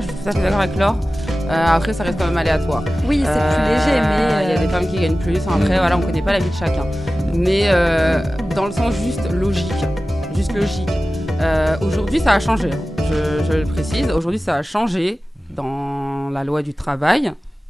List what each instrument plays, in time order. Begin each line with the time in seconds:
Already playing: ambient pad C3 G3 E4, fm electric piano D3 D4 G4 C5 E5 F#5
0.09 cross-stick, open hi-hat, shaker
0.23 shaker
0.35 log drum bass D2, fm electric piano D3 D4 G4 C5 E5, ambient pad F#5, kick, shaker
0.49 snare, shaker
0.61 open hi-hat, shaker
0.76 log drum bass D2, fm electric piano D3 D4 G4 C5 F#5, mid tom, shaker
0.87 kick, shaker
1.02 log drum bass C2, shaker
1.14 open hi-hat, shaker
1.28 log drum bass A1, fm electric piano D3 D4 G4 C5 E5, cross-stick, snare, shaker
1.40 shaker
1.54 cross-stick, shaker
1.66 log drum bass A1, fm electric piano D3 D4 G4 C5 D5, open hi-hat, shaker
1.81 shaker
1.92 shaker
2.07 cross-stick, mid tom, shaker
2.19 log drum bass C2, fm electric piano D3 D4 G4 C5 E5, snare, open hi-hat, shaker
2.34 shaker
2.45 log drum bass E2, ambient pad D3 A3, fm electric piano E3 D4 F#4 A4 E5, synth pluck F#4 A4 D5, kick, low conga, shaker
2.60 shaker
2.72 open hi-hat, high conga, shaker
2.86 log drum bass E2, fm electric piano E3 D4 F#4 A4 E5, synth pluck F#4 A4 D5, cross-stick, high conga, shaker
2.98 kick, shaker
3.11 log drum bass D2, high conga, shaker
3.24 synth pluck F#4 A4 D5, open hi-hat, low conga, shaker
3.39 log drum bass E2, fm electric piano E3 D4 F#4 A4 F#5, shaker
3.50 synth pluck F#4 A4 D5, kick, shaker
3.65 cross-stick, high conga, shaker
3.77 log drum bass B1, fm electric piano E3 D4 F#4 A4 E5, open hi-hat, shaker
3.91 synth pluck F#4 A4 D5, high conga, shaker
4.03 kick, low conga, shaker
4.18 cross-stick, mid tom, shaker
4.29 synth pluck F#4 A4 D5, cross-stick, open hi-hat, high conga, low conga, shaker
4.44 shaker
4.56 log drum bass E2, fm electric piano E3 D4 F#4 A4 E5, synth pluck F#4 A4 D5, kick, low conga, shaker
4.70 snare, shaker
4.82 open hi-hat, high conga, shaker
4.96 log drum bass E2, fm electric piano E3 D4 F#4 G#4 E5, synth pluck F#4 A4 D5, high conga, shaker
5.04 fm electric piano A4
5.09 kick, shaker
5.22 log drum bass D2, high conga, shaker
5.35 synth pluck F#4 A4 D5, open hi-hat, low conga, shaker
5.49 log drum bass B1, fm electric piano E3 D4 F#4 A4 D5, snare, shaker
5.61 synth pluck F#4 A4 D5, kick, shaker
5.76 cross-stick, high conga, shaker
5.88 log drum bass B1, fm electric piano E3 D4 F#4 A4 E5, open hi-hat, shaker
6.02 synth pluck F#4 A4 D5, high conga, shaker
6.14 fm electric piano A5, kick, low conga, shaker
6.28 cross-stick, mid tom, shaker
6.40 log drum bass E2, synth pluck F#4 A4 D5, fm electric piano B5, snare, open hi-hat, high conga, low conga, shaker
6.55 fm electric piano A5, shaker
6.66 log drum bass D2, ambient pad C3 G3 E4, fm electric piano D3 D4 G4 C5 E5, synth pluck G4 C5 E5, kick, low conga, shaker
6.81 shaker
6.93 open hi-hat, high conga, shaker
7.07 log drum bass D2, fm electric piano D3 D4 G4 C5 E5, synth pluck G4 C5 E5, cross-stick, high conga, shaker
7.19 kick, shaker
7.33 log drum bass C2, high conga, shaker
7.45 synth pluck G4 C5 E5, open hi-hat, low conga, shaker
7.60 log drum bass D2, fm electric piano D3 D4 G4 C5 F#5, shaker
7.72 synth pluck G4 C5 E5, kick, shaker
7.86 cross-stick, high conga, shaker
7.98 log drum bass C2, fm electric piano D3 D4 G4 C5 D5, open hi-hat, shaker
8.12 synth pluck G4 C5 E5, high conga, shaker
8.24 kick, low conga, shaker
8.39 cross-stick, mid tom, shaker
8.51 synth pluck G4 C5 E5, cross-stick, open hi-hat, high conga, low conga, shaker
8.65 shaker
8.77 log drum bass D2, fm electric piano D3 D4 G4 C5 E5, synth pluck G4 C5 E5, kick, low conga, shaker
8.92 snare, shaker
9.03 open hi-hat, high conga, shaker
9.18 log drum bass D2, fm electric piano D3 D4 G4 C5 D5, synth pluck G4 C5 E5, mid tom, high conga, shaker
9.30 kick, shaker
9.43 log drum bass E2, high conga, shaker
9.56 synth pluck G4 C5 E5, open hi-hat, low conga, shaker
9.70 log drum bass D2, fm electric piano D3 D4 G4 C5 G5, cross-stick, snare, shaker
9.82 log drum bass D3, synth pluck G4 C5 E5, kick, shaker
9.97 cross-stick, high conga, shaker
10.09 log drum bass D2, fm electric piano D3 D4 G4 C5 E5, open hi-hat, shaker
10.23 synth pluck G4 C5 E5, high conga, shaker
10.35 log drum bass D2, kick, low conga, shaker
10.49 cross-stick, mid tom, shaker
10.61 log drum bass C2, fm electric piano D3 D4 G4 C5 F#5, synth pluck G4 C5 E5, snare, open hi-hat, high conga, low conga, shaker
10.76 log drum bass D2, shaker
10.87 log drum bass E2, ambient pad D3 A3 F#4, fm electric piano E3 D4 F#4 A4 E5, synth pluck F#4 A4 D5, kick, low conga, shaker
11.02 shaker
11.14 open hi-hat, high conga, shaker
11.28 log drum bass E2, fm electric piano E3 D4 F#4 A4 F#5, synth pluck F#4 A4 D5, cross-stick, high conga, shaker
11.40 kick, shaker
11.54 log drum bass D2, high conga, shaker
11.66 synth pluck F#4 A4 D5, open hi-hat, low conga, shaker
11.81 log drum bass E2, fm electric piano E3 D4 F#4 A4 B4, shaker
11.93 synth pluck F#4 A4 D5, kick, shaker
12.07 cross-stick, high conga, shaker
12.19 log drum bass B1, fm electric piano E3 D4 F#4 A4 E5, open hi-hat, shaker
12.33 synth pluck F#4 A4 D5, high conga, shaker
12.45 kick, low conga, shaker
12.60 cross-stick, mid tom, shaker
12.71 synth pluck F#4 A4 D5, cross-stick, open hi-hat, high conga, low conga, shaker
12.86 shaker
12.98 log drum bass E2, fm electric piano E3 D4 F#4 A4 E5, ambient pad E4, synth pluck F#4 A4 D5, kick, low conga, shaker
13.13 snare, shaker
13.24 open hi-hat, high conga, shaker
13.39 log drum bass E2, fm electric piano E3 D4 F#4 A4 E5, synth pluck F#4 A4 D5, high conga, shaker
13.51 kick, shaker
13.64 log drum bass D2, high conga, shaker
13.77 synth pluck F#4 A4 D5, open hi-hat, low conga, shaker
13.91 log drum bass B1, fm electric piano E3 D4 F#4 A4 E5, snare, shaker
14.03 synth pluck F#4 A4 D5, kick, shaker